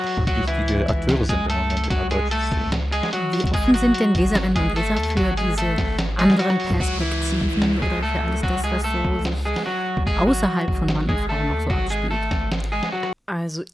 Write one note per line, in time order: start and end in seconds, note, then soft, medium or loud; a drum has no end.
0.00 0.25 F#3 medium
0.00 0.25 F#4 medium
0.07 open hi-hat medium
0.17 0.27 G#2 loud
0.17 kick loud
0.27 0.86 C#2 loud
0.27 0.44 F#3 medium
0.27 0.43 F#4 loud
0.27 kick loud
0.27 closed hi-hat medium
0.47 1.26 E3 medium
0.47 1.25 E4 medium
0.47 closed hi-hat medium
0.68 closed hi-hat medium
0.88 1.28 C#2 loud
0.88 kick medium
0.88 closed hi-hat medium
1.09 snare loud
1.09 closed hi-hat medium
1.29 1.88 C#2 loud
1.29 1.46 G#3 medium
1.29 1.45 G#4 medium
1.29 kick loud
1.29 closed hi-hat medium
1.50 1.88 A3 medium
1.50 1.88 A4 medium
1.50 closed hi-hat medium
1.70 closed hi-hat medium
1.77 closed hi-hat medium
1.84 closed hi-hat medium
1.90 2.23 C#2 loud
1.90 2.07 F#3 medium
1.90 2.06 F#4 medium
1.90 kick loud
1.90 closed hi-hat medium
2.11 2.27 G#3 medium
2.11 2.27 G#4 medium
2.11 closed hi-hat medium
2.22 2.50 C2 loud
2.31 2.70 A3 medium
2.31 2.70 A4 medium
2.31 closed hi-hat medium
2.52 3.01 C#2 loud
2.52 kick medium
2.52 open hi-hat medium
2.72 snare loud
2.72 closed hi-hat medium
2.92 3.09 G#3 medium
2.92 3.08 G#4 medium
2.92 closed hi-hat medium
3.03 snare medium
3.13 3.52 F#3 medium
3.13 3.51 F#4 medium
3.13 closed hi-hat medium
3.33 closed hi-hat medium
3.33 open hi-hat medium
3.40 3.53 C#2 loud
3.40 kick loud
3.40 closed hi-hat medium
3.47 closed hi-hat medium
3.54 3.93 G#1 loud
3.54 3.70 G#3 medium
3.54 3.70 G#4 loud
3.54 kick loud
3.54 closed hi-hat medium
3.74 4.52 F#3 medium
3.74 4.52 F#4 medium
3.74 closed hi-hat medium
3.94 closed hi-hat medium
4.15 4.54 G#1 loud
4.15 kick medium
4.15 closed hi-hat medium
4.35 snare loud
4.35 closed hi-hat medium
4.56 4.98 G#1 loud
4.56 4.72 G#3 medium
4.56 4.72 G#4 medium
4.56 kick loud
4.56 closed hi-hat medium
4.76 5.15 A3 medium
4.76 5.14 A4 medium
4.76 closed hi-hat medium
4.96 5.16 D#2 loud
4.96 closed hi-hat medium
5.03 closed hi-hat medium
5.10 closed hi-hat medium
5.17 5.76 G#1 loud
5.17 5.33 F#3 medium
5.17 5.33 F#4 loud
5.17 kick loud
5.17 closed hi-hat medium
5.37 5.54 G#3 medium
5.37 5.53 G#4 medium
5.37 closed hi-hat medium
5.58 5.96 A3 medium
5.58 5.96 A4 medium
5.58 closed hi-hat medium
5.78 6.28 G#1 loud
5.78 kick medium
5.78 snare medium
5.78 closed hi-hat medium
5.99 snare loud
5.99 closed hi-hat medium
6.19 6.35 G#3 medium
6.19 6.35 G#4 medium
6.19 closed hi-hat medium
6.30 snare medium
6.39 6.78 F#3 medium
6.39 6.78 F#4 medium
6.39 closed hi-hat medium
6.50 cross-stick medium
6.60 open hi-hat medium
6.70 6.80 G#2 loud
6.70 kick loud
6.80 7.39 C#2 loud
6.80 6.97 F#3 medium
6.80 6.96 F#4 loud
6.80 kick loud
6.80 downlifter medium
7.01 7.79 E3 medium
7.01 7.78 E4 medium
7.41 7.81 C#2 loud
7.41 kick medium
7.62 snare loud
7.82 8.41 C#2 loud
7.82 7.99 G#3 medium
7.82 7.98 G#4 medium
7.82 kick loud
8.03 8.41 A3 medium
8.03 8.41 A4 medium
8.43 8.76 C#2 loud
8.43 8.60 F#3 medium
8.43 8.59 F#4 medium
8.43 kick loud
8.64 8.80 G#3 medium
8.64 8.80 G#4 medium
8.75 9.03 C2 loud
8.84 9.23 A3 medium
8.84 9.23 A4 medium
9.05 9.54 C#2 loud
9.05 kick medium
9.25 snare loud
9.45 9.62 G#3 medium
9.45 9.61 G#4 medium
9.56 snare medium
9.66 10.05 F#3 medium
9.66 10.04 F#4 medium
9.97 10.06 C#2 loud
9.97 kick loud
10.07 10.46 G#1 loud
10.07 10.23 G#3 medium
10.07 10.23 G#4 loud
10.07 kick loud
10.27 11.05 F#3 medium
10.27 11.05 F#4 medium
10.68 11.07 G#1 loud
10.68 kick medium
10.88 snare loud
11.09 11.51 G#1 loud
11.09 11.25 G#3 medium
11.09 11.25 G#4 medium
11.09 kick loud
11.29 11.68 A3 medium
11.29 11.67 A4 medium
11.49 11.69 D#2 loud
11.70 12.29 G#1 loud
11.70 11.86 F#3 medium
11.70 11.86 F#4 loud
11.70 kick loud
11.90 12.07 G#3 medium
11.90 12.06 G#4 medium
12.11 12.49 A3 medium
12.11 12.49 A4 medium
12.31 12.81 G#1 loud
12.31 kick medium
12.31 snare medium
12.52 snare loud
12.72 12.88 G#3 medium
12.72 12.88 G#4 medium
12.83 snare medium
12.92 13.13 F#3 medium
12.92 13.13 F#4 medium
13.03 cross-stick medium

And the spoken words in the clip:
wichtige Akteure sind im Moment in der deutschen Szene. Wie offen sind denn Leserinnen und Leser für diese anderen Perspektiven oder für alles das, was so sich außerhalb von Mann und Frau noch so abspielt? Also